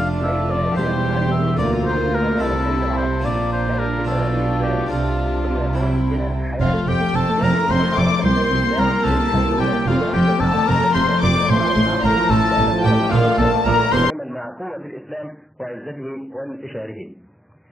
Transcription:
Already playing: double bass section F1, cello section F2, harpsichord F2 A3 D4 F4, viola section D4, violin section F4 A5
0.23 oboe E5
0.51 oboe D5
0.75 double bass section E1, cello section E2, harpsichord E2 C4 G4, viola section G3, violin section G4, oboe C5
0.79 violin section C6
1.31 oboe E5
1.57 cello section D2, double bass section D2, harpsichord D2 F4 A#4, viola section A#3, violin section F4, oboe D5
1.61 violin section A#5
1.86 oboe C5
2.15 oboe A#4
2.37 harpsichord A3 E4 A4, violin section E4
2.42 double bass section C2, cello section C3, harpsichord C3, viola section C4, oboe A4, violin section A5
2.98 oboe C5
3.20 harpsichord A#3 D4 F4
3.24 double bass section A#1, harpsichord A#2, cello section A#2, viola section D4, violin section F4 A#5, oboe D5
3.53 oboe C5
3.79 oboe A#4
4.05 double bass section B1, cello section B2, harpsichord B2 D4 F4, oboe A4
4.10 violin section G5
4.63 oboe G4
4.86 harpsichord A3 C4 F4
4.91 double bass section C2, harpsichord C3, cello section C3, oboe F4, violin section A5
5.73 harpsichord C4 E4, viola section C4, violin section E4 G5
6.60 double bass section F1, cello section F2, harpsichord F2, viola section C4, oboe F4, violin section F5
6.74 viola section A3
6.87 double bass section F1, cello section F2, harpsichord F2, viola section C4, oboe G4, violin section G5
7.01 viola section A3
7.14 double bass section F1, harpsichord F2, cello section F2, viola section C4, oboe A4, violin section A5
7.28 viola section A3
7.42 double bass section F1, cello section F2, harpsichord F2 A3 C4 F4, viola section C4, oboe A#4, violin section A#5
7.55 viola section A3
7.69 double bass section F1, cello section F2, harpsichord F2, viola section C4, oboe C5, violin section C6
7.83 viola section A3
7.96 double bass section F1, cello section F2, harpsichord F2, viola section C4, oboe D5, violin section D6
8.10 viola section A3
8.23 harpsichord C2, cello section C2, double bass section C2, viola section C4, oboe C5, violin section C6
8.37 viola section A#3
8.50 cello section C2, harpsichord C2, double bass section C2, viola section C4
8.63 viola section A#3
8.76 harpsichord C2, cello section C2, double bass section C2, viola section C4, oboe A#4, violin section A#5
8.91 viola section A#3
9.04 harpsichord C2 A#3 C4 E4, cello section C2, double bass section C2, viola section C4, oboe A4, violin section A5
9.18 viola section A#3
9.33 double bass section C2, cello section C2, harpsichord C2, viola section C4
9.45 viola section A#3
9.58 cello section C2, double bass section C2, harpsichord C2, viola section C4, oboe G4, violin section G5
9.72 viola section A#3
9.86 double bass section F1, cello section F2, harpsichord F2, viola section C4, oboe F4, violin section F5
9.99 viola section A3
10.13 double bass section F1, cello section F2, harpsichord F2, viola section C4, oboe G4, violin section G5
10.27 viola section A3
10.40 double bass section F1, cello section F2, harpsichord F2, viola section C4, oboe A4, violin section A5
10.53 viola section A3
10.68 double bass section F1, harpsichord F2 A3 C4 F4, cello section F2, viola section C4, oboe A#4, violin section A#5
10.80 viola section A3
10.94 double bass section F1, harpsichord F2, cello section F2, viola section C4, oboe C5, violin section C6
11.08 viola section A3
11.21 double bass section F1, harpsichord F2, cello section F2, viola section C4, oboe D5, violin section D6
11.34 viola section A3
11.48 double bass section A1, harpsichord A2, cello section A2, viola section A3, oboe C5, violin section C6
11.62 viola section F3
11.75 double bass section A1, cello section A2, harpsichord A2, viola section A3
11.89 viola section F3
12.02 double bass section A1, harpsichord A2, cello section A2, viola section A3, oboe A#4, violin section A#5
12.16 viola section F3
12.30 double bass section A1, cello section A2, harpsichord A2 A3 C4 F4, viola section A3, oboe A4, violin section A5
12.43 viola section F3
12.57 double bass section A1, harpsichord A2, cello section A2, viola section A3
12.71 viola section F3
12.84 double bass section A1, cello section A2, harpsichord A2, viola section A3, oboe G4, violin section G5
12.97 viola section F3
13.11 double bass section A#1, harpsichord A#2 A3 D4 F4, cello section A#2, viola section A#3, oboe F4, violin section F5
13.25 viola section A3
13.37 double bass section A#1, harpsichord A#2, cello section A#2, viola section A#3, oboe A4, violin section A5
13.52 viola section A3
13.65 double bass section A#1, harpsichord A#2, cello section A#2, viola section A#3, oboe A#4, violin section A#5
13.78 viola section A3
13.91 double bass section E1, harpsichord E2 A#3 E4 G4, cello section E2, viola section E3, oboe C5, violin section C6
14.06 viola section G3

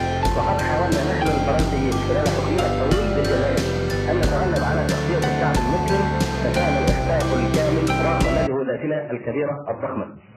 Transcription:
Already playing: picked electric bass F1, clean electric guitar F2 F3 A3 C4, string section F3 A3 C4 A4 C5, electric slide guitar G5, glockenspiel A6
0.23 picked electric bass F1, clean electric guitar F3, electric slide guitar A5, kick, snare, ride
0.58 picked electric bass F1, clean electric guitar C4, glockenspiel G6, ride
0.92 picked electric bass D2, clean electric guitar A3, snare, ride
1.22 picked electric bass F1, clean electric guitar C4, electric slide guitar G5, glockenspiel F6
1.26 ride
1.59 picked electric bass G1, clean electric guitar G2, string section B3 D4 G4 B4, kick, snare, ride
1.92 clean electric guitar F3, glockenspiel D6, ride
2.25 picked electric bass G1, clean electric guitar G3, snare, ride
2.58 picked electric bass G1, clean electric guitar B3, electric slide guitar F5, glockenspiel E6, ride
2.91 picked electric bass G1, clean electric guitar F3, electric slide guitar D5, glockenspiel F6, kick, snare, ride
3.24 picked electric bass G1, clean electric guitar B3, glockenspiel G6, ride
3.57 picked electric bass F1, clean electric guitar G3, snare, ride
3.90 picked electric bass G1, clean electric guitar B3, glockenspiel A6, ride
4.23 picked electric bass D2, clean electric guitar D3, string section F#3 C4 A4 C5, glockenspiel F#6, kick, snare, ride
4.56 clean electric guitar D3, glockenspiel G6, ride
4.89 picked electric bass D2, clean electric guitar A3, glockenspiel A6, snare, ride
5.22 picked electric bass D2, clean electric guitar C4, electric slide guitar F#5, glockenspiel A6, ride
5.55 picked electric bass D2, clean electric guitar D3, electric slide guitar A5, kick, snare, ride
5.88 picked electric bass D2, clean electric guitar C4, glockenspiel G6, ride
6.20 picked electric bass C2, clean electric guitar A3, snare, ride
6.54 picked electric bass D2, clean electric guitar C4, electric slide guitar G5, glockenspiel F#6, ride
6.87 picked electric bass C2, clean electric guitar C3, string section E3 G3 G4, kick, snare, ride
7.20 clean electric guitar E3, glockenspiel D6, ride
7.54 picked electric bass C2, clean electric guitar G3, snare, ride
7.87 picked electric bass C2, clean electric guitar C4, electric slide guitar G5, glockenspiel E6, ride
8.21 picked electric bass C2, clean electric guitar E3, electric slide guitar E5, glockenspiel F7, kick, snare, ride

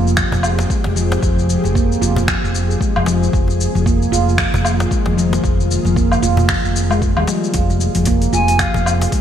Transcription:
Already playing: fretless electric bass F1, ambient pad F3 C4 G4 G#4
0.07 shaker
0.17 handpan F3, finger snap, kick, shaker
0.32 fretless electric bass F1, cajon bass, shaker
0.43 low woodblock, shaker
0.59 cajon slap, shaker
0.70 handpan G#3, kick, shaker
0.84 fretless electric bass F1, handpan F3, cajon slap
0.96 handpan F3, shaker
1.12 cajon slap, shaker
1.23 fretless electric bass F1, kick, shaker
1.39 shaker
1.49 shaker
1.64 fretless electric bass F1, handpan F3, cajon slap, shaker
1.75 handpan A#3, kick, shaker
1.92 shaker
2.01 fretless electric bass F1, handpan F4, shaker
2.16 cajon bass, shaker
2.28 handpan F3, finger snap, kick, shaker
2.44 fretless electric bass F1, shaker
2.55 shaker
2.71 shaker
2.81 handpan G#3, kick, shaker
2.96 fretless electric bass F1, handpan F3, low woodblock
3.06 handpan F3, cajon slap, shaker
3.23 shaker
3.32 fretless electric bass F1, ambient pad D#3 A#3 F4, kick, shaker
3.48 cajon slap, shaker
3.61 shaker
3.75 fretless electric bass F1, handpan F3, cajon slap, shaker
3.86 handpan A#3, kick, shaker
4.02 shaker
4.12 fretless electric bass F1, handpan F4, shaker
4.29 shaker
4.38 handpan F3, finger snap, kick, shaker
4.54 fretless electric bass F1, cajon bass, shaker
4.65 low woodblock, shaker
4.80 cajon slap, shaker
4.91 handpan G#3, kick, shaker
5.06 fretless electric bass F1, handpan F3, cajon slap
5.18 handpan F3, shaker
5.33 cajon slap, shaker
5.44 fretless electric bass F1, kick, shaker
5.60 shaker
5.71 shaker
5.85 fretless electric bass F1, handpan F3, cajon slap, shaker
5.96 handpan A#3, kick, shaker
6.12 low woodblock, shaker
6.22 fretless electric bass F1, handpan F4, shaker
6.37 cajon bass, shaker
6.49 handpan F3, finger snap, kick, shaker
6.64 fretless electric bass F1, shaker
6.76 shaker
6.90 handpan G#3, low woodblock, shaker
7.02 handpan G#3, kick, shaker
7.17 fretless electric bass D#2, handpan G3, low woodblock
7.27 handpan F3, cajon slap, shaker
7.44 shaker
7.54 fretless electric bass F1, ambient pad F3 C4 G4 G#4, handpan F4, kick, open hi-hat, shaker
7.70 cajon slap, shaker
7.81 shaker
7.95 fretless electric bass F1, handpan F3, cajon slap, open hi-hat, shaker
8.05 handpan A#3, kick, open hi-hat, shaker
8.22 open hi-hat, shaker
8.33 fretless electric bass F1, handpan F4, ney G#5, shaker
8.48 open hi-hat, shaker
8.59 handpan F3, ney F5, finger snap, kick, open hi-hat, shaker
8.74 fretless electric bass F1, cajon bass, shaker
8.86 low woodblock, shaker
9.01 cajon slap, open hi-hat, shaker
9.12 handpan G#3, kick, open hi-hat, shaker

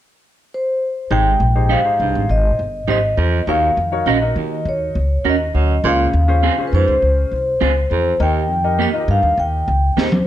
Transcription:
0.54 vibraphone C5
1.11 upright bass G#1, baritone saxophone G#2, grand piano G#2 D#4 G4 G#4 C5, vibraphone G5
1.40 upright bass A#1
1.55 grand piano D#4 G4 G#4 C5
1.69 clean electric guitar D#4 G4 C5, vibraphone F5
1.85 grand piano D#4 G4 G#4 C5
2.00 upright bass C2, baritone saxophone G2
2.15 upright bass G#1
2.29 upright bass G#1, vibraphone D#5
2.59 upright bass G1
2.88 upright bass G#1, clean electric guitar D#4 G4 C5, vibraphone D#5
3.17 upright bass E2, baritone saxophone F2
3.47 upright bass D#2, baritone saxophone D#2, grand piano D#3 D#4 F#4 A#4 C#5, vibraphone F5
3.77 upright bass F2
3.92 grand piano D#4 F#4 A#4 C#5
4.06 upright bass A#1, clean electric guitar C#4 F#4 A#4, vibraphone D#5
4.21 grand piano D#4 F#4 A#4 D#5
4.36 baritone saxophone D#2, upright bass D#3
4.65 upright bass D#2, vibraphone C#5
4.95 upright bass C#2
5.25 upright bass D#2, clean electric guitar C#4 F#4 A#4
5.29 vibraphone D#5
5.54 upright bass D2, baritone saxophone F#2
5.84 upright bass C#2, baritone saxophone A#2, grand piano C#3 C#4 F4 G#4 C5, vibraphone F5
6.13 upright bass D#2
6.28 grand piano C#4 F4 G#4 C5
6.43 clean electric guitar C4 F4 G#4
6.58 grand piano C#4 F4 G#4 C5
6.67 vibraphone B4
6.72 upright bass F2, baritone saxophone G#2, vibraphone C5
6.88 upright bass C#2
7.02 upright bass C#2
7.31 upright bass C2
7.61 upright bass C#2, clean electric guitar C4 F4 G#4, vibraphone C5
7.91 upright bass E2, baritone saxophone F2
8.20 upright bass D#2, baritone saxophone D#2, grand piano D#3 D#4 G4 A#4 D#5, vibraphone G5
8.50 upright bass F2
8.64 grand piano D#4 G4 A#4 D#5
8.79 clean electric guitar A#3 D#4 G4, vibraphone D#5
8.93 grand piano D#4 F4 A#4 D#5
9.00 grand piano G4
9.08 upright bass G2, baritone saxophone G2, vibraphone F5
9.23 upright bass D#2
9.38 upright bass D#2, vibraphone G5
9.68 upright bass C#2
9.97 upright bass D#2, clean electric guitar A#3 D#4 G4, vibraphone C5, snare
10.12 high tom

